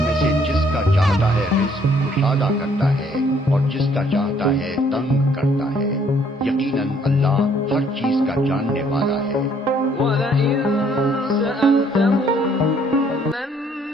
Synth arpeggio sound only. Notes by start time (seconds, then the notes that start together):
0.21 D3
0.54 D#2
0.86 G2
1.19 A#2
1.51 G3
1.84 C#3
2.17 C#3
2.49 G#3
2.82 C#3
3.15 C4
3.47 C#3
3.80 C#3
4.12 G#3
4.45 C#3
4.78 C4
5.10 C#3
5.43 C#3
5.75 G#3
6.08 C#3
6.41 C4
6.73 C#3
7.06 C#3
7.38 G#3
7.71 C#3
8.04 C4
8.37 C#3
8.69 C#3
9.02 G#3
9.34 C#3
9.67 C4
9.99 C#3
10.32 C#3
10.65 G#3
10.97 C#3
11.30 G#3
11.63 C#4
11.95 G3
12.28 A#4
12.60 D#3
12.93 C#4
13.25 D#3